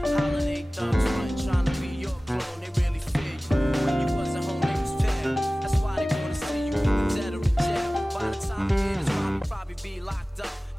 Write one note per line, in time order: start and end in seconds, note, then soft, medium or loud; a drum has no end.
0.03 0.52 D4 medium
0.03 0.51 D5 medium
0.03 closed hi-hat soft
0.18 snare loud
0.18 closed hi-hat medium
0.43 closed hi-hat soft
0.55 closed hi-hat medium
0.80 0.90 A#2 medium
0.80 closed hi-hat medium
0.91 1.22 A2 medium
0.91 1.99 G3 medium
0.91 1.99 B3 soft
0.91 2.00 C4 medium
0.91 kick loud
0.91 closed hi-hat medium
1.29 closed hi-hat medium
1.53 kick loud
1.53 closed hi-hat medium
1.66 snare loud
1.66 closed hi-hat medium
2.04 closed hi-hat medium
2.28 2.38 B2 medium
2.28 closed hi-hat medium
2.40 closed hi-hat medium
2.65 closed hi-hat soft
2.77 kick medium
2.77 closed hi-hat medium
3.02 closed hi-hat soft
3.15 snare loud
3.15 closed hi-hat medium
3.39 closed hi-hat soft
3.51 4.10 C3 medium
3.51 6.43 D#3 medium
3.51 6.44 A#3 soft
3.51 6.44 C4 medium
3.51 3.86 D4 medium
3.51 3.89 D5 medium
3.51 kick loud
3.51 closed hi-hat medium
3.76 closed hi-hat medium
3.87 4.59 F4 medium
3.87 4.64 F5 medium
3.87 closed hi-hat loud
4.25 closed hi-hat medium
4.49 closed hi-hat medium
4.62 5.33 G4 medium
4.62 5.32 G5 loud
4.62 snare loud
4.62 closed hi-hat medium
5.00 kick medium
5.00 closed hi-hat medium
5.24 5.34 C3 medium
5.24 closed hi-hat medium
5.36 5.94 G4 medium
5.36 5.93 G5 loud
5.36 closed hi-hat medium
5.62 closed hi-hat soft
5.73 kick medium
5.73 closed hi-hat medium
5.97 6.45 D#4 medium
5.97 6.44 D#5 loud
5.97 closed hi-hat soft
6.11 snare loud
6.11 closed hi-hat medium
6.35 closed hi-hat soft
6.47 7.18 D4 medium
6.47 7.18 D5 medium
6.47 closed hi-hat medium
6.72 6.83 G#2 medium
6.72 closed hi-hat medium
6.84 7.14 G2 loud
6.84 7.38 A3 medium
6.84 7.38 A#3 soft
6.84 7.38 F4 medium
6.84 kick loud
6.84 closed hi-hat medium
7.09 closed hi-hat soft
7.22 closed hi-hat medium
7.46 kick medium
7.46 closed hi-hat medium
7.57 7.94 F4 medium
7.57 7.96 F5 medium
7.57 snare loud
7.57 closed hi-hat loud
7.94 9.40 G4 medium
7.94 9.42 G5 loud
7.94 closed hi-hat medium
8.20 8.31 A2 medium
8.20 closed hi-hat medium
8.33 closed hi-hat loud
8.58 8.68 G2 medium
8.69 9.09 G3 medium
8.69 kick medium
8.69 closed hi-hat medium
8.94 snare soft
8.94 closed hi-hat soft
9.07 9.37 G2 medium
9.07 snare loud
9.07 closed hi-hat medium